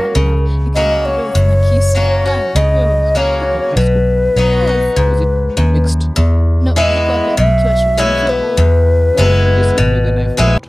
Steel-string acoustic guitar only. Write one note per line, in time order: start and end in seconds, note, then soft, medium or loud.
0.00 0.12 F#3 medium
0.00 0.13 A#3 medium
0.00 0.13 C#4 medium
0.00 0.13 F#4 medium
0.15 1.30 C#3 medium
0.76 1.33 F#3 medium
0.76 1.33 A#3 medium
0.76 1.33 C#4 medium
0.76 1.34 F#4 medium
1.35 2.50 F#2 medium
1.95 2.24 F#3 soft
1.95 2.25 A#3 medium
1.95 2.25 C#4 medium
1.95 2.24 F#4 medium
2.26 2.56 C#4 soft
2.26 2.55 F#4 soft
2.56 3.70 C#3 medium
3.15 3.73 F#3 medium
3.15 3.73 A#3 medium
3.15 3.74 C#4 medium
3.15 3.74 F#4 medium
3.77 4.91 B2 medium
4.36 4.66 F#3 medium
4.36 4.66 B3 medium
4.36 4.67 D#4 medium
4.36 4.66 F#4 medium
4.67 4.97 D#4 soft
4.67 4.96 F#4 medium
4.96 5.54 G#2 medium
5.57 6.14 F#2 medium
6.16 7.31 E2 medium
6.76 7.34 E3 medium
6.76 7.35 G#3 medium
6.76 7.35 B3 medium
6.76 7.35 E4 medium
7.37 8.52 B2 medium
7.97 8.27 E3 medium
7.97 8.27 G#3 medium
7.97 8.27 B3 medium
7.97 8.26 E4 medium
8.27 8.58 B3 soft
8.27 8.57 E4 medium
8.57 9.72 E2 medium
9.17 9.75 E3 medium
9.17 9.76 G#3 medium
9.17 9.76 B3 medium
9.17 9.76 E4 medium
9.78 10.58 B2 medium
10.37 10.58 E3 medium
10.37 10.58 G#3 medium
10.37 10.58 B3 medium
10.37 10.58 E4 medium